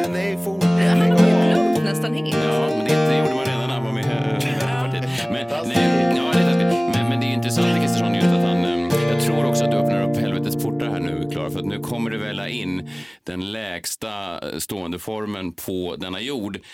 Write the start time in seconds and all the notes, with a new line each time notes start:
0.04 F2
0.61 F3 A3 C4 F4
1.17 F3 A3 C4 F4
1.55 C4 F4
1.75 D#3
2.32 D#3 A#3 D#4 G4
2.68 D#4 G4
2.89 D#3 A#3 D#4 G4
3.25 D#4 G4
3.45 C3
4.03 D3
4.60 C3
5.18 A#2
5.74 F3 A#3 C4 F4
6.12 C4 F4
6.33 F3 A#3 C4 F4
6.71 C4 F4
6.93 A#2
7.56 F3 A#3 C4 F4
8.21 F3 A#3 C4 F4
8.65 C4 F4
8.90 A#2 D3 A#3 D4 F4